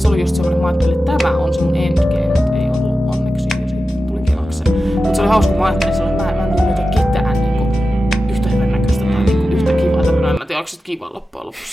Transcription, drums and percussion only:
0.05 kick loud
0.05 closed hi-hat medium
0.43 closed hi-hat soft
0.80 kick medium
0.80 closed hi-hat soft
1.19 finger snap medium
1.19 closed hi-hat medium
1.58 closed hi-hat soft
1.96 kick medium
1.96 closed hi-hat soft
2.35 kick loud
2.35 closed hi-hat medium
2.74 closed hi-hat soft
3.12 closed hi-hat soft
3.50 finger snap medium
3.50 closed hi-hat medium
3.88 closed hi-hat soft
4.27 kick medium
4.27 closed hi-hat soft
4.66 kick loud
4.66 closed hi-hat medium
5.04 closed hi-hat soft
5.42 kick medium
5.42 closed hi-hat soft
5.80 finger snap medium
5.80 closed hi-hat medium
6.19 closed hi-hat soft
6.57 kick medium
6.57 closed hi-hat soft
6.96 kick loud
6.96 closed hi-hat medium
7.35 closed hi-hat soft
7.74 closed hi-hat soft
8.11 finger snap medium
8.11 closed hi-hat medium
8.50 closed hi-hat soft
8.88 kick medium
8.88 closed hi-hat soft
9.27 kick loud
9.27 closed hi-hat medium
9.66 closed hi-hat soft
10.03 kick medium
10.03 closed hi-hat soft

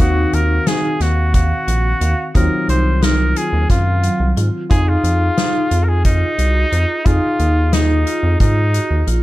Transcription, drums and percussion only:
0.00 kick medium
0.00 closed hi-hat medium
0.33 closed hi-hat soft
0.67 snare medium
0.67 closed hi-hat medium
1.01 snare soft
1.01 closed hi-hat soft
1.34 kick medium
1.34 closed hi-hat medium
1.68 closed hi-hat medium
2.01 closed hi-hat medium
2.35 kick medium
2.35 closed hi-hat medium
2.69 closed hi-hat soft
3.02 snare medium
3.02 closed hi-hat medium
3.36 closed hi-hat medium
3.70 kick medium
3.70 snare soft
3.70 closed hi-hat medium
4.03 closed hi-hat medium
4.37 closed hi-hat medium
4.71 kick medium
4.71 closed hi-hat medium
5.04 closed hi-hat medium
5.38 snare medium
5.38 closed hi-hat medium
5.71 closed hi-hat soft
6.05 kick medium
6.05 closed hi-hat medium
6.39 closed hi-hat medium
6.72 closed hi-hat soft
7.06 kick medium
7.06 closed hi-hat medium
7.39 closed hi-hat soft
7.73 snare loud
7.73 closed hi-hat medium
8.07 closed hi-hat medium
8.40 kick medium
8.40 closed hi-hat medium
8.74 closed hi-hat medium
9.07 closed hi-hat medium

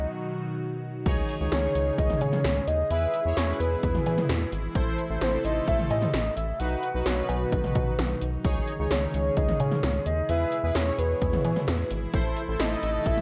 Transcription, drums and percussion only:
1.06 kick loud
1.06 closed hi-hat medium
1.06 crash loud
1.29 closed hi-hat medium
1.52 snare loud
1.52 closed hi-hat medium
1.75 closed hi-hat medium
1.98 kick medium
1.98 closed hi-hat medium
2.10 mid tom medium
2.21 closed hi-hat medium
2.21 cowbell medium
2.33 mid tom loud
2.45 snare loud
2.45 closed hi-hat medium
2.68 closed hi-hat medium
2.91 closed hi-hat medium
3.14 closed hi-hat medium
3.37 snare loud
3.37 closed hi-hat medium
3.60 closed hi-hat medium
3.83 kick medium
3.83 closed hi-hat medium
3.95 mid tom medium
4.06 closed hi-hat medium
4.06 cowbell medium
4.18 mid tom loud
4.29 snare loud
4.29 closed hi-hat medium
4.52 closed hi-hat medium
4.75 kick loud
4.75 closed hi-hat medium
4.98 closed hi-hat medium
5.21 snare loud
5.21 closed hi-hat medium
5.45 closed hi-hat medium
5.68 kick medium
5.68 closed hi-hat medium
5.79 mid tom medium
5.90 closed hi-hat medium
5.90 cowbell medium
6.02 mid tom loud
6.14 snare loud
6.14 closed hi-hat medium
6.37 closed hi-hat medium
6.60 closed hi-hat medium
6.83 closed hi-hat medium
7.06 snare loud
7.06 closed hi-hat medium
7.29 closed hi-hat medium
7.29 cowbell medium
7.52 kick medium
7.52 closed hi-hat medium
7.64 mid tom medium
7.75 kick loud
7.75 closed hi-hat medium
7.99 snare loud
7.99 closed hi-hat medium
8.21 closed hi-hat medium
8.44 kick loud
8.44 closed hi-hat medium
8.68 closed hi-hat medium
8.91 snare loud
8.91 closed hi-hat medium
9.14 closed hi-hat medium
9.37 kick medium
9.37 closed hi-hat medium
9.48 mid tom medium
9.60 closed hi-hat medium
9.60 cowbell medium
9.71 mid tom loud
9.83 snare loud
9.83 closed hi-hat medium
10.06 closed hi-hat medium
10.29 closed hi-hat medium
10.52 closed hi-hat medium
10.75 snare loud
10.75 closed hi-hat medium
10.99 closed hi-hat medium
11.21 kick medium
11.21 closed hi-hat medium
11.33 mid tom medium
11.44 closed hi-hat medium
11.44 cowbell medium
11.56 mid tom loud
11.68 snare loud
11.68 closed hi-hat medium
11.91 closed hi-hat medium
12.14 kick loud
12.14 closed hi-hat medium
12.37 closed hi-hat medium
12.60 snare loud
12.60 closed hi-hat medium
12.83 closed hi-hat medium
13.06 kick medium
13.06 closed hi-hat medium
13.17 mid tom medium

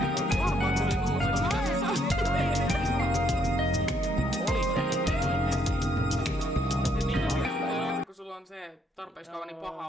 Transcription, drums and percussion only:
0.03 high conga medium
0.17 closed hi-hat soft
0.17 muted conga medium
0.17 shaker medium
0.32 kick loud
0.32 closed hi-hat medium
0.32 shaker soft
0.46 high conga medium
0.46 shaker soft
0.76 muted conga medium
0.76 shaker medium
0.91 kick loud
0.91 closed hi-hat medium
0.91 shaker soft
1.06 high conga medium
1.06 shaker soft
1.20 low conga medium
1.36 low conga medium
1.36 shaker medium
1.51 finger snap medium
1.51 kick loud
1.51 closed hi-hat medium
1.51 high conga medium
1.51 shaker medium
1.66 closed hi-hat soft
1.66 shaker soft
1.95 closed hi-hat soft
1.95 muted conga soft
1.95 high conga medium
1.95 shaker medium
2.10 kick medium
2.10 closed hi-hat medium
2.10 shaker medium
2.25 closed hi-hat soft
2.25 shaker soft
2.39 high conga medium
2.55 closed hi-hat soft
2.55 shaker medium
2.69 kick loud
2.69 closed hi-hat medium
2.69 shaker medium
2.84 high conga medium
2.84 shaker soft
3.14 muted conga medium
3.14 shaker medium
3.29 kick loud
3.29 closed hi-hat medium
3.29 shaker soft
3.44 high conga medium
3.44 shaker soft
3.73 low conga medium
3.73 shaker medium
3.88 finger snap medium
3.88 kick loud
3.88 closed hi-hat medium
3.88 high conga medium
3.88 shaker medium
4.03 closed hi-hat soft
4.03 shaker soft
4.32 closed hi-hat soft
4.32 muted conga medium
4.32 high conga medium
4.32 shaker medium
4.47 kick medium
4.47 closed hi-hat medium
4.47 shaker medium
4.63 closed hi-hat soft
4.63 shaker soft
4.76 high conga medium
4.92 closed hi-hat soft
4.92 muted conga medium
4.92 shaker medium
5.07 kick loud
5.07 closed hi-hat medium
5.07 shaker medium
5.22 closed hi-hat soft
5.22 high conga medium
5.22 shaker soft
5.52 muted conga medium
5.52 shaker medium
5.66 kick loud
5.66 closed hi-hat medium
5.66 shaker soft
5.81 closed hi-hat soft
5.81 high conga medium
5.81 shaker soft
5.97 low conga medium
6.10 closed hi-hat soft
6.10 low conga medium
6.10 shaker medium
6.26 finger snap medium
6.26 kick medium
6.26 closed hi-hat medium
6.26 high conga medium
6.26 shaker medium
6.41 closed hi-hat soft
6.41 shaker soft
6.71 closed hi-hat soft
6.71 muted conga soft
6.71 high conga medium
6.71 shaker medium
6.85 kick medium
6.85 closed hi-hat medium
6.85 shaker medium
7.01 closed hi-hat soft
7.01 shaker soft
7.16 high conga medium
7.30 closed hi-hat soft
7.30 shaker medium

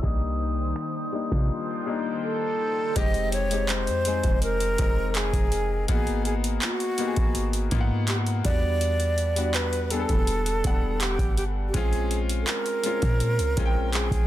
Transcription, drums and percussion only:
0.03 kick loud
0.03 closed hi-hat medium
0.21 closed hi-hat soft
0.40 closed hi-hat medium
0.58 closed hi-hat medium
0.76 finger snap loud
0.76 closed hi-hat medium
0.95 closed hi-hat soft
1.12 closed hi-hat medium
1.31 kick medium
1.31 closed hi-hat soft
2.96 kick loud
2.96 closed hi-hat medium
3.14 closed hi-hat soft
3.32 closed hi-hat medium
3.51 closed hi-hat medium
3.69 clap loud
3.69 closed hi-hat medium
3.87 closed hi-hat soft
4.05 closed hi-hat medium
4.24 kick loud
4.24 closed hi-hat soft
4.42 closed hi-hat medium
4.60 closed hi-hat medium
4.78 kick loud
4.78 closed hi-hat medium
5.15 clap loud
5.15 closed hi-hat medium
5.33 kick medium
5.33 closed hi-hat medium
5.52 closed hi-hat medium
5.88 kick loud
5.88 closed hi-hat medium
6.07 closed hi-hat soft
6.25 closed hi-hat medium
6.44 closed hi-hat medium
6.62 clap loud
6.62 closed hi-hat medium
6.80 closed hi-hat soft
6.98 closed hi-hat medium
7.16 kick loud
7.16 closed hi-hat soft
7.35 closed hi-hat medium
7.53 closed hi-hat medium
7.71 kick loud
7.71 closed hi-hat medium
8.07 clap loud
8.07 closed hi-hat medium
8.26 closed hi-hat medium
8.45 kick loud
8.45 closed hi-hat medium
8.81 closed hi-hat medium
9.00 closed hi-hat soft
9.18 closed hi-hat medium
9.36 closed hi-hat medium
9.54 clap loud
9.54 closed hi-hat medium
9.73 closed hi-hat soft
9.90 closed hi-hat medium
10.09 kick loud
10.09 closed hi-hat soft
10.27 closed hi-hat medium
10.46 closed hi-hat medium
10.64 kick loud
10.64 closed hi-hat medium
11.00 clap loud
11.00 closed hi-hat medium
11.18 kick medium
11.18 closed hi-hat medium
11.37 closed hi-hat medium
11.74 kick loud
11.74 closed hi-hat medium
11.93 closed hi-hat soft
12.11 closed hi-hat medium
12.29 closed hi-hat medium
12.47 clap loud
12.47 closed hi-hat medium
12.66 closed hi-hat soft
12.84 closed hi-hat medium
13.02 kick medium
13.02 closed hi-hat soft
13.20 closed hi-hat medium
13.39 closed hi-hat medium
13.57 kick loud
13.57 closed hi-hat medium
13.93 clap loud
13.93 closed hi-hat medium
14.11 kick medium
14.11 closed hi-hat medium

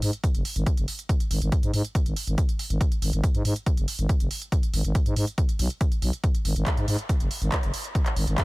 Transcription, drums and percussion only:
0.02 open hi-hat loud
0.13 closed hi-hat medium
0.24 kick loud
0.24 closed hi-hat medium
0.35 closed hi-hat medium
0.45 open hi-hat loud
0.56 closed hi-hat medium
0.66 kick loud
0.66 closed hi-hat medium
0.77 closed hi-hat medium
0.88 open hi-hat loud
0.99 closed hi-hat medium
1.09 kick loud
1.09 closed hi-hat medium
1.20 closed hi-hat medium
1.31 open hi-hat loud
1.42 closed hi-hat medium
1.52 kick loud
1.52 closed hi-hat medium
1.63 closed hi-hat medium
1.74 open hi-hat loud
1.85 closed hi-hat medium
1.95 kick loud
1.95 closed hi-hat medium
2.06 closed hi-hat medium
2.16 open hi-hat loud
2.27 closed hi-hat medium
2.38 kick loud
2.38 closed hi-hat medium
2.49 closed hi-hat medium
2.59 open hi-hat loud
2.70 closed hi-hat medium
2.81 kick loud
2.81 closed hi-hat medium
2.92 closed hi-hat medium
3.02 open hi-hat loud
3.13 closed hi-hat medium
3.24 kick loud
3.24 closed hi-hat medium
3.35 closed hi-hat medium
3.45 open hi-hat loud
3.56 closed hi-hat medium
3.66 kick loud
3.66 closed hi-hat medium
3.77 closed hi-hat medium
3.88 open hi-hat loud
3.99 closed hi-hat medium
4.09 kick loud
4.09 closed hi-hat medium
4.20 closed hi-hat medium
4.31 open hi-hat loud
4.42 closed hi-hat medium
4.52 kick loud
4.52 closed hi-hat medium
4.63 closed hi-hat medium
4.74 open hi-hat loud
4.85 closed hi-hat medium
4.95 kick loud
4.95 closed hi-hat medium
5.06 closed hi-hat medium
5.16 open hi-hat loud
5.27 closed hi-hat soft
5.38 kick loud
5.38 closed hi-hat medium
5.49 closed hi-hat soft
5.59 open hi-hat loud
5.70 closed hi-hat soft
5.81 kick loud
5.81 closed hi-hat medium
5.92 closed hi-hat medium
6.02 open hi-hat loud
6.13 closed hi-hat medium
6.24 kick loud
6.24 closed hi-hat medium
6.35 closed hi-hat medium
6.45 open hi-hat loud
6.56 closed hi-hat medium
6.66 kick loud
6.66 clap loud
6.66 closed hi-hat medium
6.77 closed hi-hat soft
6.88 open hi-hat loud
6.99 closed hi-hat soft
7.09 kick loud
7.09 closed hi-hat medium
7.20 closed hi-hat soft
7.31 open hi-hat loud
7.42 closed hi-hat soft
7.52 kick loud
7.52 clap loud
7.52 closed hi-hat medium
7.63 closed hi-hat soft
7.74 open hi-hat loud
7.85 closed hi-hat medium
7.95 kick loud
7.95 closed hi-hat medium
8.06 clap soft
8.06 closed hi-hat medium
8.16 open hi-hat loud
8.27 closed hi-hat medium
8.38 kick loud
8.38 clap loud
8.38 closed hi-hat medium

